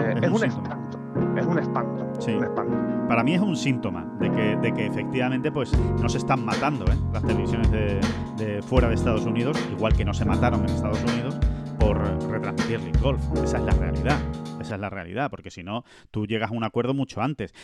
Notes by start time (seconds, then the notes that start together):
Already playing: C#3 F3 G#3 A#3 F4
1.15 C#3 F3 G#3
1.19 A#3 F4
1.80 C#5
1.95 C5
2.18 A#4
2.33 G#4
2.56 F4
2.66 B2 F#3 G#3
2.71 A#3 D#4
4.20 C#3 F3 G#3
4.24 B3 D4
4.33 D#4
5.72 F#1 C#3 F#3 G#3, kick, closed hi-hat
5.76 A#3 F4
5.97 closed hi-hat
6.13 closed hi-hat
6.36 closed hi-hat
6.50 snare, closed hi-hat
6.74 closed hi-hat
6.87 F1, kick, closed hi-hat
7.14 closed hi-hat
7.24 C#3 F#3 G#3
7.28 A#3 F4, closed hi-hat
7.49 closed hi-hat
7.63 F1, kick, closed hi-hat
7.88 closed hi-hat
8.02 snare, closed hi-hat
8.26 closed hi-hat
8.37 closed hi-hat
8.62 closed hi-hat
8.75 F1 D#3 F3 G3, kick, closed hi-hat
8.80 B3 F4
8.84 G#3
9.01 closed hi-hat
9.16 closed hi-hat
9.39 closed hi-hat
9.53 snare, closed hi-hat
9.78 closed hi-hat
9.91 F1, kick, closed hi-hat
10.18 closed hi-hat
10.25 D3 G#3 A#3
10.30 E1 B3 E4, closed hi-hat
10.53 closed hi-hat
10.67 closed hi-hat
10.93 snare, closed hi-hat
11.07 snare, closed hi-hat
11.30 closed hi-hat
11.42 kick, closed hi-hat
11.65 closed hi-hat
11.80 D#2 D#3 F#3 A#3, kick, closed hi-hat
11.84 C#4 F#4
12.04 closed hi-hat
12.20 closed hi-hat
12.44 closed hi-hat
12.57 snare, closed hi-hat
12.81 closed hi-hat
12.94 C#2, kick, closed hi-hat
13.21 closed hi-hat
13.31 D#3 F#3 A#3
13.35 C#4 G#4, closed hi-hat
13.56 closed hi-hat
13.70 C#2, kick, closed hi-hat
13.95 closed hi-hat
14.09 snare, closed hi-hat
14.33 closed hi-hat
14.45 closed hi-hat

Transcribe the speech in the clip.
Eh, es, un, espanto. Es un espanto. Un espanto. Para mí es un síntoma de que, de que efectivamente pues no se están matando ¿eh? las televisiones de, de, fuera de Estados Unidos, igual que no se mataron en Estados Unidos por retransmitir Leaf Golf. Esa es la realidad. Esa es la realidad, porque si no, tú llegas a un acuerdo mucho antes.